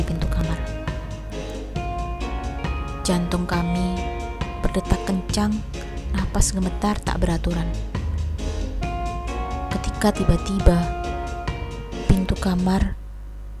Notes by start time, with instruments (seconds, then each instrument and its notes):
0.00 sub bass G#1, tenor saxophone D#4
0.22 tonewheel organ G#2, kick, closed hi-hat
0.43 sub bass A#1, tonewheel organ D#3 G#3 C4, clean electric guitar G#3 C4 D#4 G#4, closed hi-hat
0.67 tonewheel organ G#2, closed hi-hat
0.88 kick, cross-stick, closed hi-hat
1.11 tonewheel organ G#2, closed hi-hat
1.32 tonewheel organ D#3 G#3 C4, clean electric guitar G#3 C4 D#4 G#4, open hi-hat
1.54 tonewheel organ G#3 C4, closed hi-hat
1.75 sub bass A#1, tenor saxophone F4, clean electric guitar F4, kick, closed hi-hat
1.98 tonewheel organ A#2, closed hi-hat
2.20 tonewheel organ F3 A#3 C#4, clean electric guitar A#3 C#4 F4 F#4 A#4, tenor saxophone C#4, closed hi-hat
2.43 sub bass C#2, tonewheel organ A#2, closed hi-hat
2.59 clean electric guitar A#4
2.64 sub bass C#2, clean electric guitar G#4, kick, cross-stick, closed hi-hat
2.87 tonewheel organ A#2, closed hi-hat
3.08 tonewheel organ F3 A#3 C#4, clean electric guitar A#3 C#4 F4 A#4, tenor saxophone D#4, closed hi-hat
3.32 tonewheel organ A#2, closed hi-hat
3.52 sub bass A#1, tenor saxophone F4, clean electric guitar A#4, kick, closed hi-hat
3.75 tonewheel organ A#2, closed hi-hat
3.96 sub bass C#2, tonewheel organ F3 A#3 C#4, clean electric guitar A#3 C#4 F4 A#4, closed hi-hat
4.20 tonewheel organ A#2, closed hi-hat
4.41 clean electric guitar F4, kick, cross-stick, closed hi-hat
4.64 tonewheel organ A#2, closed hi-hat
4.85 tonewheel organ F3 A#3 C#4, clean electric guitar A#3 C#4 F4 A#4, open hi-hat
5.07 tonewheel organ A#3 C#4, closed hi-hat
5.29 sub bass C#2, kick, closed hi-hat
5.52 tonewheel organ C#3, closed hi-hat
5.74 tonewheel organ F3 G#3 C#4, clean electric guitar G#3 C#4 F4 G#4, closed hi-hat
5.97 sub bass C2, tonewheel organ C#3, closed hi-hat
6.18 sub bass A#1, kick, cross-stick, closed hi-hat
6.41 tonewheel organ C#3, closed hi-hat
6.62 tonewheel organ F3 G#3 C#4, clean electric guitar G#3 C#4 F4 G#4, closed hi-hat
6.84 tonewheel organ C#3, closed hi-hat
7.07 sub bass G#1, kick, closed hi-hat
7.29 tonewheel organ G#2, closed hi-hat
7.49 sub bass G#1, tonewheel organ D#3 G#3 C4, clean electric guitar G#3 C4 D#4 G#4, closed hi-hat
7.73 tonewheel organ G#2, closed hi-hat
7.95 sub bass D#2, kick, cross-stick, closed hi-hat
8.18 tonewheel organ G#2, closed hi-hat
8.38 sub bass F1, tonewheel organ D#3 G#3 C4, clean electric guitar G#3 C4 D#4 G#4, open hi-hat
8.61 tonewheel organ G#3 C4, closed hi-hat
8.81 sub bass A#1, tenor saxophone F4, clean electric guitar F4, kick, closed hi-hat
9.06 tonewheel organ A#2, closed hi-hat
9.27 tonewheel organ F3 A#3 C#4, clean electric guitar A#3 C#4 F4 F#4 A#4, tenor saxophone C#4, closed hi-hat
9.50 sub bass C#2, tonewheel organ A#2, closed hi-hat
9.71 sub bass C#2, kick, cross-stick, closed hi-hat
9.94 tonewheel organ A#2, closed hi-hat
10.14 tonewheel organ F3 A#3 C#4, clean electric guitar A#3 C#4 F4 G#4 A#4, tenor saxophone D#4, closed hi-hat
10.38 tonewheel organ A#2, closed hi-hat
10.59 sub bass A#1, tenor saxophone F4, kick, closed hi-hat
10.82 tonewheel organ A#2, closed hi-hat
11.04 sub bass C#2, tonewheel organ F3 A#3 C#4, clean electric guitar A#3 C#4 F4 A#4, closed hi-hat
11.27 tonewheel organ A#2, closed hi-hat
11.48 clean electric guitar A#4, kick, cross-stick, closed hi-hat
11.71 tonewheel organ A#2, closed hi-hat
11.92 tonewheel organ F3 A#3 C#4, clean electric guitar A#3 C#4 F4 A#4, open hi-hat
12.14 tonewheel organ A#3 C#4, closed hi-hat
12.36 sub bass C#2, closed hi-hat
12.59 tonewheel organ C#3, closed hi-hat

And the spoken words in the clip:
pintu kamar. Jantung kami berdetak kencang, napas gemetar tak beraturan ketika tiba-tiba pintu kamar